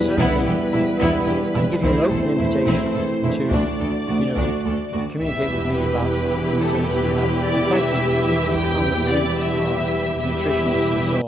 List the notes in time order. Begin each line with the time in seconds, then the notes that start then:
Already playing: E3 G3 B3 E4 B4
0.18 E1 E2 B3 E4, taiko
0.45 E1 E2 E4 G4
0.73 E1 E2 E4
0.99 E1 E2 B3 E4, taiko
1.27 E1 E2 E4 G4
1.54 E1 E2 E4
1.82 E1 E2 E3 A3 C4 E4 C5, taiko
2.10 E1 E2 E4 A4
2.38 E1 E2 E4
2.66 E1 E2 C4 E4, taiko
2.94 E1 E2 E4 A4
3.23 E1 E2 E4
3.51 D2 D3 D4 F#4 D5, taiko
3.79 D2 F#4 A4
4.07 D2 F#4
4.36 D2 D4 F#4, taiko
4.64 D2 F#4 A4
4.93 D2 F#4
5.21 E1 E2 G3 B3 E4 G4 B4 E5, taiko
5.75 B4
6.61 A4
6.88 B4
7.45 D5
7.72 E5
8.54 G5, taiko
9.10 D5
9.39 E5
10.20 E1 E2 G3 B3 E4 G4 B4 E5